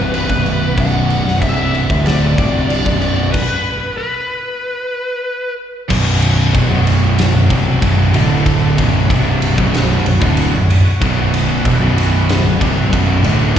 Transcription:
Already playing: fingered electric bass C1, distorted electric guitar C2 G2 C3, tonewheel organ B3 F#4 D5, lead electric guitar B4
0.14 lead electric guitar B4, crash
0.28 fingered electric bass B0, distorted electric guitar B1 F#2 B2, kick
0.46 crash
0.77 fingered electric bass B0, distorted electric guitar B1 F#2 B2, lead electric guitar F#5, kick, crash
1.10 crash
1.23 fingered electric bass B0, distorted electric guitar B1 F#2
1.28 snare
1.41 fingered electric bass C1, distorted electric guitar C2 G2 C3, lead electric guitar E5, kick, crash
1.75 crash
1.90 fingered electric bass D1, distorted electric guitar D2 A2 D3, kick
2.06 lead electric guitar D5, snare, crash
2.36 fingered electric bass C1, distorted electric guitar C2 G2 C3, kick, crash
2.70 crash
2.85 fingered electric bass B0, distorted electric guitar B1 F#2 B2, kick
3.01 crash
3.32 lead electric guitar B4, kick, crash
3.98 lead electric guitar B4
5.90 fingered electric bass B0, distorted electric guitar B1 F#2 B2, tonewheel organ B3 F#4 C#5, kick, crash
6.22 ride
6.54 fingered electric bass E1, distorted electric guitar E2 B2, kick, ride
6.69 fingered electric bass B0, distorted electric guitar B1 F#2 B2
6.87 ride
7.18 snare, ride
7.33 fingered electric bass B0, distorted electric guitar B1 F#2
7.49 fingered electric bass C1, distorted electric guitar C2 G2 C3, kick, ride
7.82 fingered electric bass B0, distorted electric guitar B1 F#2 B2, kick, ride
8.13 fingered electric bass D1, distorted electric guitar D2 A2 D3, tonewheel organ D3 A3 E4, ride
8.46 kick, ride
8.77 fingered electric bass B0, distorted electric guitar B1 F#2 B2, tonewheel organ B3 F#4 C#5, kick, ride
9.09 fingered electric bass C1, distorted electric guitar C2 G2 C3, kick, ride
9.42 ride
9.56 fingered electric bass B0, distorted electric guitar B1 F#2 B2, kick
9.74 snare, ride
10.04 fingered electric bass B0, distorted electric guitar B1 F#2, ride
10.19 fingered electric bass D1, distorted electric guitar D2 A2 D3, kick
10.37 ride
10.52 fingered electric bass B0, distorted electric guitar B1 F#2
10.70 ride
11.00 fingered electric bass B0, distorted electric guitar B1 F#2 B2, kick, ride
11.33 tonewheel organ B4, ride
11.64 fingered electric bass E1, distorted electric guitar E2 B2, kick, ride
11.80 fingered electric bass B0, distorted electric guitar B1 F#2 B2
11.98 ride
12.29 snare, ride
12.43 fingered electric bass B0, distorted electric guitar B1 F#2
12.58 fingered electric bass C1, distorted electric guitar C2 G2 C3, kick, ride
12.90 fingered electric bass B0, distorted electric guitar B1 F#2 B2, kick, ride
13.22 fingered electric bass D1, distorted electric guitar D2 A2 D3, ride
13.54 distorted electric guitar D2 A2 D3, tonewheel organ E4

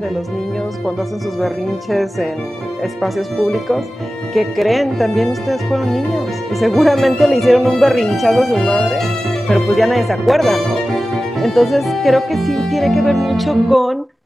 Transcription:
0.03 cello F2, viola F4, violin A#4 A#5
0.26 cello A2, viola F4, violin C5 C6
0.50 cello A2, viola F4
0.73 cello A2, viola F4
0.96 cello A2, viola F4, violin D5 D6
1.19 cello A#2, viola F4, violin D5 D6
1.43 cello A#2, viola F4
1.66 cello A#2, viola F4, violin C5 C6
1.89 cello A#2, viola F4, violin A4 A5
2.13 cello A#2, viola F4, violin A#4 A#5
2.37 cello A#2, viola F4, violin D5 D6
2.60 cello A#2, viola F4, violin C5 C6
2.84 cello A#2, viola F4, violin A#4 A#5
3.06 cello A#2, viola E4, violin D5 D6
3.30 cello A#2, viola E4
3.52 cello A#2, viola E4, violin C5 C6
3.76 cello A#2, viola E4
3.99 cello A#2, viola E4, violin A#4 A#5
4.22 cello A#2, viola E4
4.43 cello A#2, viola E4
4.67 cello A#2, viola E4, violin G4 G5
4.90 cello A2, viola F4, violin A4 A5
5.14 cello A2, viola F4
5.36 cello A2, viola F4
5.59 cello A2, viola F4, violin A#4 A#5
5.81 cello A2, viola F4, violin A4 A5
6.04 cello A2, viola F4, violin C5 C6
6.27 cello A2, viola F4, violin A#4 A#5
6.50 cello A2, viola F4, violin C5 C6
6.73 cello A#2, viola F4, violin D5 D6
6.96 cello A#2, viola F4, violin E5 E6
7.17 cello A#2, viola F4, violin F5 F6
7.41 cello A#2, viola F4, violin D5 D6
7.63 cello A#2, viola E4, violin E5 E6
7.86 cello A#2, viola E4
7.97 violin F5 F6
8.08 cello A#2, viola E4, violin G5 G6
8.31 cello A#2, viola E4
8.47 violin G6
8.54 cello A2, viola F4, violin F5 F6
8.79 cello A2, viola F4
9.00 cello A2, viola F4, violin E5 E6
9.24 cello A2, viola F4
9.36 violin D5 D6
9.46 cello A2, viola F4, violin C5 C6
9.71 cello A2, viola F4
9.83 violin A#4 A#5
9.93 cello A2, viola F4, violin C5 C6
10.18 cello A2, viola F4
10.40 cello A#2, viola F4, violin D5 D6
10.48 violin C6
10.55 violin D6
10.65 cello A#2, viola F4
10.76 violin A#4 A#5
10.87 cello A#2, viola F4, violin G4 G5
11.12 cello A#2, viola F4
11.22 violin A#4 A#5
11.34 cello C3, viola E4, violin A4 A5
11.60 cello C3, viola E4
11.83 cello C3, viola E4, violin G4 G5
12.07 cello C3, viola E4
12.31 cello F2, viola A3, violin G4 G5
12.56 cello F2, viola A3
12.80 cello F2, viola A3, violin F4 F5
13.06 cello F2
13.29 cello F2
13.53 cello F2, viola A#3

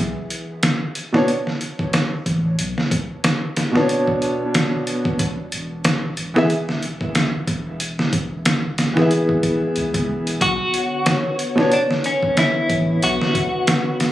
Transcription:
0.00 sub bass B1
0.30 closed hi-hat
0.63 snare, closed hi-hat
0.95 closed hi-hat
1.12 felt piano B2 B3 D4, snare
1.17 felt piano C#5
1.28 closed hi-hat
1.47 snare
1.61 closed hi-hat
1.79 kick
1.93 snare, closed hi-hat
2.26 sub bass A1, kick, closed hi-hat
2.59 sub bass B1, closed hi-hat
2.78 snare
2.91 kick, closed hi-hat
3.24 snare, closed hi-hat
3.56 snare, closed hi-hat
3.71 felt piano B2 B3
3.76 felt piano D4, snare
3.80 felt piano C#5
3.89 closed hi-hat
4.08 kick
4.22 closed hi-hat
4.54 snare, closed hi-hat
4.87 closed hi-hat
5.05 kick
5.19 sub bass E1, kick, closed hi-hat
5.52 sub bass E1, closed hi-hat
5.84 snare, closed hi-hat
6.17 sub bass E1, closed hi-hat
6.34 felt piano E3 B3 G#4, snare
6.38 felt piano E5
6.50 closed hi-hat
6.69 snare
6.83 closed hi-hat
7.01 kick
7.15 snare, closed hi-hat
7.47 kick, closed hi-hat
7.80 closed hi-hat
7.99 snare
8.13 kick, closed hi-hat
8.45 snare, closed hi-hat
8.78 snare, closed hi-hat
8.93 felt piano E3 B3, snare
8.99 felt piano G#4 E5
9.11 closed hi-hat
9.29 kick
9.43 kick, closed hi-hat
9.76 sub bass C#2, closed hi-hat
9.94 kick, closed hi-hat
10.10 sub bass E1
10.27 closed hi-hat
10.41 sub bass B1, ambient pad D3 B3 C#5, clean electric guitar F#4, kick, closed hi-hat
10.74 closed hi-hat
11.06 snare, closed hi-hat
11.39 closed hi-hat
11.55 felt piano B2 B3 D4, snare
11.60 felt piano C#5
11.72 clean electric guitar D4, closed hi-hat
11.91 snare
12.04 clean electric guitar C#4, closed hi-hat
12.23 kick
12.37 clean electric guitar E4, snare, closed hi-hat
12.70 sub bass A1, kick, closed hi-hat
13.03 sub bass B1, ambient pad F#4, clean electric guitar F#4, closed hi-hat
13.22 snare
13.35 kick, closed hi-hat
13.67 snare, closed hi-hat
14.00 snare, closed hi-hat

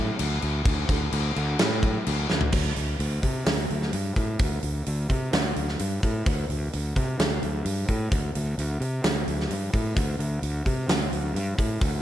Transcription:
0.19 fingered electric bass D2, crash
0.42 fingered electric bass D2, crash
0.65 fingered electric bass D2, kick, crash
0.89 fingered electric bass D2, kick, crash
1.12 fingered electric bass D2, crash
1.36 fingered electric bass D2, crash
1.59 fingered electric bass A2, snare, crash
1.83 kick, crash
2.07 fingered electric bass D2, crash
2.30 fingered electric bass D2, snare
2.41 floor tom
2.52 fingered electric bass D2, kick, crash
2.76 fingered electric bass D2, open hi-hat
2.99 fingered electric bass D2, open hi-hat
3.23 fingered electric bass C3, kick, open hi-hat
3.46 fingered electric bass D2, snare, open hi-hat
3.70 fingered electric bass D2, open hi-hat
3.82 snare
3.93 fingered electric bass G2, open hi-hat
4.16 fingered electric bass A2, kick, open hi-hat
4.39 fingered electric bass D2, kick, open hi-hat
4.63 fingered electric bass D2, open hi-hat
4.86 fingered electric bass D2, open hi-hat
5.10 fingered electric bass C3, kick, open hi-hat
5.33 fingered electric bass D2, snare, open hi-hat
5.56 fingered electric bass D2, open hi-hat
5.68 snare
5.79 fingered electric bass G2, open hi-hat
6.03 fingered electric bass A2, kick, open hi-hat
6.26 fingered electric bass D2, kick, open hi-hat
6.49 fingered electric bass D2, open hi-hat
6.73 fingered electric bass D2, open hi-hat
6.96 fingered electric bass C3, kick, open hi-hat
7.19 fingered electric bass D2, snare, open hi-hat
7.42 fingered electric bass D2, open hi-hat
7.65 fingered electric bass G2, open hi-hat
7.89 fingered electric bass A2, kick, open hi-hat
8.12 fingered electric bass D2, kick, open hi-hat
8.35 fingered electric bass D2, open hi-hat
8.58 fingered electric bass D2, open hi-hat
8.80 fingered electric bass C3, open hi-hat
9.04 fingered electric bass D2, snare, open hi-hat
9.27 fingered electric bass D2, open hi-hat
9.40 snare
9.50 fingered electric bass G2, open hi-hat
9.73 fingered electric bass A2, kick, open hi-hat
9.96 fingered electric bass D2, kick, open hi-hat
10.19 fingered electric bass D2, open hi-hat
10.42 fingered electric bass D2, open hi-hat
10.66 fingered electric bass C3, kick, open hi-hat
10.88 fingered electric bass D2, snare, open hi-hat
11.12 fingered electric bass D2, open hi-hat
11.34 fingered electric bass G2, open hi-hat
11.58 fingered electric bass A2, kick, open hi-hat
11.81 fingered electric bass D2, kick, open hi-hat

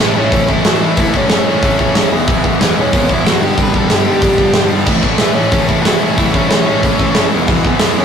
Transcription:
0.00 picked electric bass A1, overdriven electric guitar A2 E3 A3 C#4 E4, lead electric guitar B3 B4
0.15 picked electric bass A1, overdriven electric guitar A2 E3 A3 C#4 E4, lead electric guitar C#4 C#5
0.31 picked electric bass A1, overdriven electric guitar A2 E3 A3 C#4 E4, kick, open hi-hat
0.48 picked electric bass A1, overdriven electric guitar A2 E3 A3 C#4 E4, lead electric guitar E4 E5, kick
0.64 picked electric bass A1, overdriven electric guitar A2 E3 A3 C#4 E4, lead electric guitar F#4 F#5, snare, open hi-hat
0.81 picked electric bass A1, overdriven electric guitar A2 E3 A3 C#4 E4, lead electric guitar E4 E5
0.97 picked electric bass A1, overdriven electric guitar A2 E3 A3 C#4 E4, lead electric guitar E4 E5, kick, open hi-hat
1.13 picked electric bass G2, overdriven electric guitar A2 E3 A3 C#4 E4, lead electric guitar C#5, kick
1.17 lead electric guitar C#4
1.29 picked electric bass A1, overdriven electric guitar A2 E3 A3 C#4, lead electric guitar C#4 C#5, snare, open hi-hat
1.33 overdriven electric guitar E4
1.46 overdriven electric guitar A2 E3 A3 C#4 E4
1.63 picked electric bass A1, overdriven electric guitar A2 E3 A3 C#4 E4, kick, open hi-hat
1.79 picked electric bass A1, overdriven electric guitar A2 E3 A3 C#4 E4, kick
1.94 picked electric bass A1, overdriven electric guitar A2 E3 A3 C#4 E4, snare, open hi-hat
2.11 picked electric bass E1, distorted electric guitar E2 B2, overdriven electric guitar E3 G#3 B3 E4
2.27 picked electric bass E1, distorted electric guitar E2 B2, overdriven electric guitar E3 G#3 B3 E4, kick, open hi-hat
2.43 distorted electric guitar E2 B2, overdriven electric guitar E3 G#3 B3 E4, kick
2.60 picked electric bass E1, distorted electric guitar E2 B2, overdriven electric guitar E3 G#3 B3 E4, lead electric guitar B3 B4, snare, open hi-hat
2.76 picked electric bass E1, distorted electric guitar E2 B2, overdriven electric guitar E3 G#3 B3 E4, lead electric guitar C#4
2.81 lead electric guitar C#5
2.93 picked electric bass E1, distorted electric guitar E2 B2, overdriven electric guitar E3 G#3 B3 E4, kick, open hi-hat
3.09 picked electric bass E1, distorted electric guitar E2 B2, overdriven electric guitar E3 G#3 B3 E4, kick
3.13 lead electric guitar E4 E5
3.26 picked electric bass F#1, distorted electric guitar E2 B2, overdriven electric guitar E3 G#3 B3 E4, lead electric guitar F#4 F#5, snare, open hi-hat
3.41 picked electric bass G1, overdriven electric guitar G2 D3 G3 B3 D4, lead electric guitar G4 G5
3.57 picked electric bass G1, overdriven electric guitar G2 D3 G3 B3 D4, kick, open hi-hat
3.61 lead electric guitar B4 B5
3.73 picked electric bass E2, overdriven electric guitar G2 D3 G3 B3 D4, lead electric guitar A4, kick
3.78 lead electric guitar A5
3.89 picked electric bass G1, overdriven electric guitar G2 D3 G3 B3 D4, snare, open hi-hat
3.94 lead electric guitar G4 G5
4.06 overdriven electric guitar G2 D3 G3 B3 D4
4.22 picked electric bass G1, overdriven electric guitar G2 D3 G3 B3 D4, kick, open hi-hat
4.38 picked electric bass G1, overdriven electric guitar G2 D3 G3 B3 D4, kick
4.54 picked electric bass G1, overdriven electric guitar G3 B3 D4, snare, open hi-hat
4.58 overdriven electric guitar G2 D3
4.71 picked electric bass G1, overdriven electric guitar G2 D3 G3 B3 D4
4.86 picked electric bass A1, overdriven electric guitar A2 E3 A3 C#4 E4, kick, crash
5.03 overdriven electric guitar A2 E3 A3 C#4 E4, kick
5.18 picked electric bass A1, overdriven electric guitar A2 E3, lead electric guitar B3 B4, snare, open hi-hat
5.22 overdriven electric guitar A3 C#4 E4
5.34 picked electric bass A1, overdriven electric guitar A3 C#4 E4, lead electric guitar C#4 C#5
5.39 overdriven electric guitar A2 E3
5.52 picked electric bass A1, overdriven electric guitar A2 E3 A3 C#4 E4, kick, open hi-hat
5.66 picked electric bass A1, overdriven electric guitar A2 E3 A3 C#4 E4, lead electric guitar E4 E5, kick
5.82 picked electric bass A1, overdriven electric guitar A2 E3 A3 C#4 E4, lead electric guitar F#5, snare, open hi-hat
5.88 lead electric guitar F#4
5.97 overdriven electric guitar A2 E3 C#4 E4, lead electric guitar E4 E5
6.02 picked electric bass A1, overdriven electric guitar A3
6.15 picked electric bass A1, overdriven electric guitar A2 E3 A3 C#4 E4, lead electric guitar E4 E5, kick, open hi-hat
6.32 picked electric bass G2, overdriven electric guitar A2 E3 A3 C#4 E4, lead electric guitar C#5, kick
6.36 lead electric guitar C#4
6.48 picked electric bass A1, overdriven electric guitar A2 E3 A3 C#4 E4, lead electric guitar C#5, snare, open hi-hat
6.53 lead electric guitar C#4
6.66 overdriven electric guitar A2 E3 A3 C#4 E4
6.82 picked electric bass A1, overdriven electric guitar A2 E3 A3 C#4 E4, kick, open hi-hat
6.99 picked electric bass A1, overdriven electric guitar A2 E3 A3 C#4 E4, kick
7.14 picked electric bass F#1, overdriven electric guitar A2 E3 A3 C#4 E4, snare, open hi-hat
7.30 picked electric bass E1, distorted electric guitar E2 B2, overdriven electric guitar E3 G#3 B3 E4
7.47 picked electric bass E1, distorted electric guitar E2 B2, overdriven electric guitar E3 G#3 B3 E4, kick, open hi-hat
7.64 distorted electric guitar E2 B2, overdriven electric guitar E3 G#3 B3 E4, kick
7.79 picked electric bass E1, distorted electric guitar E2 B2, overdriven electric guitar E3 G#3 B3 E4, snare, open hi-hat
7.83 lead electric guitar B3 B4
7.97 picked electric bass E1, distorted electric guitar E2 B2, overdriven electric guitar E3 G#3 B3 E4, lead electric guitar C#4 C#5

